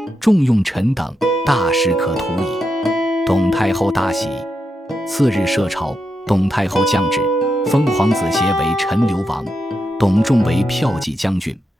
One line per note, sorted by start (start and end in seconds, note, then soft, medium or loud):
0.07 0.71 A2 medium
0.75 1.39 E3 medium
1.21 2.59 E4 soft
1.21 2.13 B4 medium
1.45 2.09 A2 medium
1.90 2.80 C#4 soft
2.14 2.78 E3 medium
2.14 2.37 A4 medium
2.38 2.60 F#4 medium
2.61 2.83 E4 medium
2.83 3.47 A2 medium
2.83 4.89 E4 medium
3.53 4.16 E3 medium
3.98 5.33 C#4 soft
4.21 4.84 A2 medium
4.89 5.53 E3 medium
4.89 5.56 E4 soft
5.35 5.55 C#4 soft
5.58 6.22 D3 medium
5.58 6.73 F#4 soft
6.27 6.91 F#3 medium
6.72 8.11 D4 soft
6.72 7.66 B4 loud
6.96 7.60 A2 medium
7.41 8.09 C4 soft
7.66 8.29 F#3 medium
7.66 7.86 A4 medium
7.87 8.10 F#4 medium
8.11 8.31 C4 soft
8.11 8.34 E4 medium
8.34 8.98 A2 medium
8.34 10.41 G4 loud
9.02 9.66 E3 medium
9.47 11.04 E4 soft
9.71 10.35 A2 medium
10.16 11.04 C#4 soft
10.40 10.84 B2 medium
10.85 11.04 C#3 medium